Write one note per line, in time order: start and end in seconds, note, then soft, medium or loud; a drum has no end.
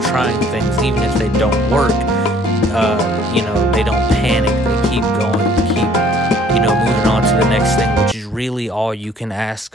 0.00 0.54 F2 medium
0.05 0.41 C3 medium
0.05 0.40 D#3 medium
0.05 0.20 F3 medium
0.05 0.41 G#3 medium
0.05 0.42 C4 medium
0.05 0.20 F4 medium
0.05 0.42 F4 medium
0.05 high bongo medium
0.05 high conga soft
0.05 long guiro medium
0.05 maracas medium
0.23 0.54 G#3 medium
0.23 0.54 G#4 medium
0.23 high bongo soft
0.23 high conga soft
0.23 maracas medium
0.41 0.77 D#3 soft
0.41 0.78 G#3 soft
0.41 0.78 C4 medium
0.41 0.78 F4 medium
0.41 high bongo medium
0.41 high conga medium
0.41 short guiro medium
0.41 claves medium
0.41 maracas medium
0.60 1.11 C2 medium
0.60 0.75 F3 medium
0.60 0.76 F4 medium
0.60 high bongo soft
0.60 high conga soft
0.60 short guiro medium
0.60 maracas soft
0.78 0.94 G#3 medium
0.78 0.94 G#4 medium
0.78 muted steel-string acoustic guitar stroke medium
0.78 high bongo medium
0.78 high conga soft
0.78 long guiro medium
0.78 maracas medium
0.96 1.14 D#3 medium
0.96 1.14 G#3 medium
0.96 1.15 C4 medium
0.96 1.14 F4 medium
0.96 1.27 F4 medium
0.96 1.28 F5 medium
0.96 high bongo soft
0.96 high conga soft
0.96 claves medium
0.96 maracas medium
1.15 2.01 C2 medium
1.15 1.33 D#3 medium
1.15 1.33 G#3 soft
1.15 1.33 C4 medium
1.15 1.32 F4 medium
1.15 high bongo soft
1.15 low bongo medium
1.15 high conga medium
1.15 short guiro medium
1.15 maracas medium
1.33 1.52 D#3 medium
1.33 1.52 G#3 medium
1.33 1.52 C4 medium
1.33 1.65 C4 medium
1.33 1.51 F4 medium
1.33 1.65 C5 medium
1.33 high conga medium
1.33 short guiro medium
1.33 maracas soft
1.52 1.88 C3 medium
1.52 1.88 F3 medium
1.52 1.88 A#3 medium
1.52 1.89 C4 medium
1.52 1.89 F4 medium
1.52 high bongo medium
1.52 high conga soft
1.52 long guiro medium
1.52 claves medium
1.52 maracas medium
1.71 1.86 A#3 medium
1.71 1.86 A#4 medium
1.71 high bongo soft
1.71 high conga soft
1.89 2.25 F3 medium
1.89 2.25 A#3 soft
1.89 2.25 C4 soft
1.89 2.05 F4 medium
1.89 2.26 F4 medium
1.89 2.05 F5 medium
1.89 high bongo medium
1.89 high conga medium
1.89 short guiro medium
1.89 maracas medium
2.07 2.59 G2 loud
2.07 2.38 A#3 medium
2.07 2.38 A#4 medium
2.07 high bongo soft
2.07 high conga soft
2.07 short guiro medium
2.07 maracas soft
2.26 muted steel-string acoustic guitar stroke medium
2.26 high bongo medium
2.26 high conga soft
2.26 long guiro medium
2.26 claves medium
2.26 maracas medium
2.44 2.62 F3 medium
2.44 2.62 A#3 medium
2.44 2.62 C4 medium
2.44 2.62 F4 medium
2.44 2.75 F4 medium
2.44 2.75 F5 medium
2.44 high bongo soft
2.44 high conga soft
2.63 3.49 F2 medium
2.63 2.81 F3 medium
2.63 2.81 A#3 soft
2.63 2.80 C4 medium
2.63 2.80 F4 medium
2.63 high bongo soft
2.63 low bongo medium
2.63 high conga medium
2.63 short guiro medium
2.63 maracas medium
2.81 3.00 F3 medium
2.81 2.96 G#3 medium
2.81 3.00 A#3 medium
2.81 2.99 C4 medium
2.81 2.99 F4 medium
2.81 2.97 G#4 medium
2.81 high conga medium
2.81 short guiro medium
2.81 claves medium
2.81 maracas soft
2.99 3.36 C3 medium
2.99 3.36 D#3 medium
2.99 3.15 F3 medium
2.99 3.36 G#3 medium
2.99 3.37 C4 medium
2.99 3.15 F4 medium
2.99 3.37 F4 medium
2.99 high bongo medium
2.99 high conga soft
2.99 long guiro medium
2.99 maracas medium
3.18 3.49 G#3 medium
3.18 3.49 G#4 medium
3.18 high bongo soft
3.18 high conga soft
3.36 3.72 D#3 soft
3.36 3.72 G#3 medium
3.36 3.73 C4 medium
3.36 3.73 F4 medium
3.36 high bongo medium
3.36 high conga medium
3.36 short guiro medium
3.36 claves medium
3.36 maracas medium
3.55 4.06 C2 medium
3.55 3.70 F3 medium
3.55 3.70 F4 medium
3.55 high bongo soft
3.55 high conga soft
3.55 short guiro medium
3.55 maracas soft
3.73 3.89 G#3 medium
3.73 3.89 G#4 medium
3.73 muted steel-string acoustic guitar stroke medium
3.73 high bongo medium
3.73 high conga soft
3.73 long guiro medium
3.73 maracas medium
3.92 4.09 D#3 medium
3.92 4.09 G#3 medium
3.92 4.10 C4 medium
3.92 4.10 F4 medium
3.92 4.22 F4 medium
3.92 4.22 F5 medium
3.92 high bongo soft
3.92 high conga soft
3.92 claves medium
4.10 4.96 C2 medium
4.10 4.28 D#3 medium
4.10 4.28 G#3 medium
4.10 4.28 C4 medium
4.10 4.28 F4 medium
4.10 high bongo soft
4.10 low bongo medium
4.10 high conga medium
4.10 short guiro medium
4.10 maracas medium
4.29 4.47 D#3 medium
4.29 4.47 G#3 medium
4.29 4.59 C4 medium
4.29 4.47 C4 medium
4.29 4.46 F4 medium
4.29 4.59 C5 medium
4.29 high conga medium
4.29 short guiro medium
4.29 maracas soft
4.47 4.83 C3 medium
4.47 4.83 F3 medium
4.47 4.83 A#3 medium
4.47 4.84 C4 medium
4.47 4.84 F4 medium
4.47 high bongo medium
4.47 high conga soft
4.47 long guiro medium
4.47 claves medium
4.47 maracas medium
4.66 4.81 A#3 medium
4.66 4.81 A#4 medium
4.66 high bongo soft
4.66 high conga soft
4.84 5.20 F3 soft
4.84 5.20 A#3 medium
4.84 5.20 C4 medium
4.84 4.99 F4 medium
4.84 5.20 F4 medium
4.84 4.99 F5 medium
4.84 high bongo medium
4.84 high conga loud
4.84 short guiro medium
4.84 maracas medium
4.97 high bongo medium
5.02 5.53 G2 medium
5.02 5.33 A#3 medium
5.02 5.33 A#4 medium
5.02 high conga soft
5.02 short guiro medium
5.02 maracas soft
5.20 muted steel-string acoustic guitar stroke medium
5.20 high conga soft
5.20 long guiro medium
5.20 claves medium
5.20 maracas medium
5.34 low bongo medium
5.39 5.56 F3 medium
5.39 5.56 A#3 medium
5.39 5.57 C4 medium
5.39 5.57 F4 medium
5.39 5.69 F4 medium
5.39 5.69 F5 medium
5.39 high conga soft
5.46 low bongo medium
5.57 6.43 F2 medium
5.57 5.75 F3 medium
5.57 5.75 A#3 medium
5.57 5.75 C4 soft
5.57 5.74 F4 medium
5.57 low bongo medium
5.57 high conga medium
5.57 short guiro medium
5.57 maracas medium
5.70 low bongo medium
5.76 5.94 F3 medium
5.76 5.91 G#3 medium
5.76 5.94 A#3 medium
5.76 5.94 C4 medium
5.76 5.94 F4 medium
5.76 5.91 G#4 medium
5.76 high conga medium
5.76 short guiro medium
5.76 claves medium
5.76 maracas soft
5.83 low bongo medium
5.94 6.30 C3 medium
5.94 6.30 D#3 medium
5.94 6.24 F3 medium
5.94 6.30 G#3 medium
5.94 6.31 C4 medium
5.94 6.25 F4 medium
5.94 6.31 F4 medium
5.94 6.25 F5 medium
5.94 6.64 G5 loud
5.94 high bongo medium
5.94 high conga soft
5.94 long guiro medium
5.94 maracas medium
6.13 high bongo soft
6.13 high conga soft
6.13 maracas medium
6.31 6.67 D#3 medium
6.31 6.46 G#3 medium
6.31 6.67 G#3 medium
6.31 6.68 C4 medium
6.31 6.68 F4 medium
6.31 6.46 G#4 medium
6.31 6.47 C5 medium
6.31 high bongo medium
6.31 high conga loud
6.31 short guiro medium
6.31 claves medium
6.31 maracas medium
6.49 7.01 C2 medium
6.49 6.80 F3 medium
6.49 6.80 F4 medium
6.49 6.80 F5 medium
6.49 high bongo soft
6.49 high conga soft
6.49 short guiro medium
6.49 maracas soft
6.68 6.88 G#5 loud
6.68 muted steel-string acoustic guitar stroke medium
6.68 high bongo medium
6.68 high conga soft
6.68 long guiro medium
6.68 maracas medium
6.86 7.03 D#3 medium
6.86 7.16 G#3 medium
6.86 7.04 G#3 medium
6.86 7.04 C4 medium
6.86 7.04 F4 medium
6.86 7.16 G#4 medium
6.86 7.17 C5 medium
6.86 7.25 F5 loud
6.86 high bongo soft
6.86 high conga soft
6.86 claves medium
6.86 maracas medium
7.04 7.90 C2 loud
7.04 7.22 D#3 medium
7.04 7.23 G#3 medium
7.04 7.22 C4 medium
7.04 7.21 F4 medium
7.04 high bongo soft
7.04 low bongo medium
7.04 high conga medium
7.04 short guiro medium
7.04 maracas medium
7.22 7.41 D#3 medium
7.22 7.38 F3 medium
7.22 7.41 G#3 medium
7.22 7.41 C4 medium
7.22 7.41 F4 medium
7.22 7.38 F4 medium
7.22 7.44 D#5 medium
7.22 7.38 F5 medium
7.22 high conga medium
7.22 short guiro medium
7.22 maracas soft
7.41 7.77 C3 medium
7.41 7.77 F3 medium
7.41 7.57 A#3 medium
7.41 7.77 A#3 medium
7.41 7.78 C4 medium
7.41 7.78 F4 medium
7.41 7.57 A#4 medium
7.41 7.57 C5 medium
7.41 7.63 F5 loud
7.41 high bongo medium
7.41 high conga soft
7.41 long guiro medium
7.41 claves medium
7.41 maracas medium
7.60 7.90 F3 medium
7.60 7.90 F4 medium
7.60 7.90 F5 medium
7.60 8.12 G5 medium
7.60 high bongo soft
7.60 high conga soft
7.60 maracas medium
7.78 8.12 F3 soft
7.78 8.12 A#3 medium
7.78 8.12 C4 medium
7.78 8.12 F4 medium
7.78 high bongo medium
7.78 high conga medium
7.78 short guiro medium
7.78 maracas medium
7.96 8.12 G2 loud
7.96 8.12 A#3 medium
7.96 8.12 A#4 medium
7.96 8.12 C5 medium
7.96 high bongo soft
7.96 high conga soft
7.96 short guiro medium
7.96 maracas soft